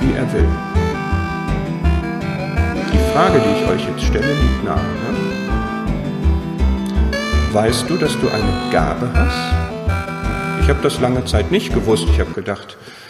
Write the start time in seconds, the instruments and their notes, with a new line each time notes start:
Already playing: tenor saxophone D4
0.01 upright bass G1, steel-string acoustic guitar G2 D3 E3 G3 B3 E4
0.19 clean electric guitar G2 D3, steel-string acoustic guitar E3 G3 B3 E4, tenor saxophone E4, muted upright bass stroke
0.37 upright bass D2, clean electric guitar G2, steel-string acoustic guitar E3 G3 B3 E4, tenor saxophone G4
0.55 clean electric guitar G2, steel-string acoustic guitar E3 G3 B3 E4
0.74 upright bass E2, steel-string acoustic guitar G2 D3 E3 G3 B3 E4, tenor saxophone A4
0.92 clean electric guitar G2 D3, steel-string acoustic guitar E3 G3 B3 E4, tenor saxophone G4, muted upright bass stroke
1.10 upright bass F2, clean electric guitar G2, steel-string acoustic guitar E3 G3 B3 E4
1.28 clean electric guitar G2, steel-string acoustic guitar E3 G3 B3 E4, muted upright bass stroke
1.48 upright bass G1, steel-string acoustic guitar G2 D3 E3 G3 B3 E4
1.65 clean electric guitar G2 D3, steel-string acoustic guitar E3 G3 B3 E4
1.83 upright bass D2, clean electric guitar G2, steel-string acoustic guitar E3 G3 B3 E4, tenor saxophone F4
2.02 clean electric guitar G2, steel-string acoustic guitar E3 G3 B3 E4, tenor saxophone A#3
2.20 upright bass E2, steel-string acoustic guitar G2 D3 E3 G3 B3 E4, tenor saxophone G3
2.37 upright bass F2, clean electric guitar G2 D3, steel-string acoustic guitar E3 G3 B3 E4, tenor saxophone G3
2.56 upright bass E2, clean electric guitar G2, steel-string acoustic guitar E3 G3 B3 E4, tenor saxophone A#3
2.74 clean electric guitar G2, steel-string acoustic guitar E3 G3 B3 E4, tenor saxophone G3, muted upright bass stroke
2.92 upright bass D2, steel-string acoustic guitar D3 F#3 A3 B3 F#4, tenor saxophone A3
3.11 clean electric guitar D3, steel-string acoustic guitar A3 B3 F#4
3.29 upright bass A2, clean electric guitar D3, steel-string acoustic guitar F#3 A3 B3 F#4
3.47 clean electric guitar D3, steel-string acoustic guitar A3 B3 F#4, muted upright bass stroke
3.66 upright bass B2, steel-string acoustic guitar D3 F#3 A3 B3 F#4
3.84 clean electric guitar D3, steel-string acoustic guitar A3 B3 F#4, muted upright bass stroke
4.02 upright bass B1, clean electric guitar D3, steel-string acoustic guitar F#3 A3 B3 F#4
4.22 clean electric guitar D3, steel-string acoustic guitar A3 B3 F#4, tenor saxophone D5
4.39 upright bass C2, steel-string acoustic guitar C3 E3 A3 E4 G4, clean electric guitar G3
4.59 clean electric guitar C3 G3, steel-string acoustic guitar A3 E4 G4
4.76 upright bass G2, clean electric guitar C3, steel-string acoustic guitar E3 A3 E4 G4, tenor saxophone D5
4.94 clean electric guitar C3, steel-string acoustic guitar A3 E4 G4, tenor saxophone C5, muted upright bass stroke
5.12 upright bass A2, steel-string acoustic guitar C3 E3 A3 E4, clean electric guitar G3, tenor saxophone B4
5.16 steel-string acoustic guitar G4
5.30 upright bass A2, clean electric guitar C3 G3, steel-string acoustic guitar E4 G4, tenor saxophone C5
5.35 steel-string acoustic guitar A3
5.48 upright bass A1, clean electric guitar C3, steel-string acoustic guitar E3 A3 E4, tenor saxophone G4
5.52 steel-string acoustic guitar G4
5.67 clean electric guitar C3, steel-string acoustic guitar A3 E4 G4, muted upright bass stroke
5.86 upright bass G1, steel-string acoustic guitar G2 D3 E3 G3 B3 G4
6.03 clean electric guitar G2 D3, steel-string acoustic guitar E3 G3 B3 G4
6.22 upright bass D2, clean electric guitar G2, steel-string acoustic guitar E3 G3 B3 G4
6.41 clean electric guitar G2, steel-string acoustic guitar E3 G3 B3 G4
6.58 upright bass C2, steel-string acoustic guitar C3 E3 G3 E4 A4
6.77 clean electric guitar C3, steel-string acoustic guitar G3 E4 A4
6.95 upright bass C2, clean electric guitar C3 A3, steel-string acoustic guitar E3 G3 E4 A4
7.13 clean electric guitar C3 A3, steel-string acoustic guitar G3 E4 A4, tenor saxophone D5
7.32 upright bass D2, steel-string acoustic guitar D3 F#3 A3 B3 A4
7.50 clean electric guitar D3, steel-string acoustic guitar A3 B3 A4
7.67 upright bass A2, clean electric guitar D3, steel-string acoustic guitar F#3 A3 B3 A4, tenor saxophone D5
7.86 clean electric guitar D3, steel-string acoustic guitar A3 B3 A4, tenor saxophone C5, muted upright bass stroke
8.04 upright bass B2, steel-string acoustic guitar D3 F#3 A3 B3 A4, tenor saxophone B4
8.22 upright bass C3, clean electric guitar D3, steel-string acoustic guitar A3 B3 A4, tenor saxophone C5
8.41 upright bass F#1, clean electric guitar D3, steel-string acoustic guitar F#3 A3 B3 A4, tenor saxophone F#4
8.59 clean electric guitar D3, steel-string acoustic guitar A3 B3 A4, muted upright bass stroke
8.78 upright bass G1, steel-string acoustic guitar G2 D3 E3 G3 B3 E4
8.96 steel-string acoustic guitar E3 G3 B3 E4, muted upright bass stroke
9.14 upright bass D2, steel-string acoustic guitar E3 G3 B3 E4, tenor saxophone B3
9.33 steel-string acoustic guitar E3 G3 B3 E4
9.51 upright bass E2, steel-string acoustic guitar G2 D3 E3 G3 B3 E4
9.69 steel-string acoustic guitar E3 G3 B3 E4, tenor saxophone A3, muted upright bass stroke
9.87 upright bass F2, steel-string acoustic guitar E3 G3 B3 E4, tenor saxophone G3
10.05 steel-string acoustic guitar E3 G3 B3 E4, tenor saxophone G3, muted upright bass stroke
10.23 upright bass G1, steel-string acoustic guitar G2 D3 E3 G3 B3 E4
10.42 steel-string acoustic guitar E3 G3 B3 E4, muted upright bass stroke
10.59 upright bass D2, steel-string acoustic guitar E3 G3 B3 E4
10.78 steel-string acoustic guitar E3 G3 B3 E4
10.96 upright bass E2, steel-string acoustic guitar G2 D3 E3 G3 B3 E4
11.14 upright bass F2, steel-string acoustic guitar E3 G3 B3 E4
11.32 upright bass E2, steel-string acoustic guitar E3 G3 B3 E4
11.51 steel-string acoustic guitar E3 G3 B3 E4, muted upright bass stroke
11.70 upright bass G1, steel-string acoustic guitar G2 D3 E3 G3 B3 E4
11.88 steel-string acoustic guitar E3 G3 B3 E4, muted upright bass stroke
12.07 upright bass D2, steel-string acoustic guitar E3 G3 B3 E4
12.25 steel-string acoustic guitar E3 G3 B3 E4, muted upright bass stroke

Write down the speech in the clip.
wie er will. Die Frage, die ich euch jetzt stelle, liegt nahe. Ne? Weißt du, dass du eine Gabe hast? Ich habe das lange Zeit nicht gewusst. Ich habe gedacht,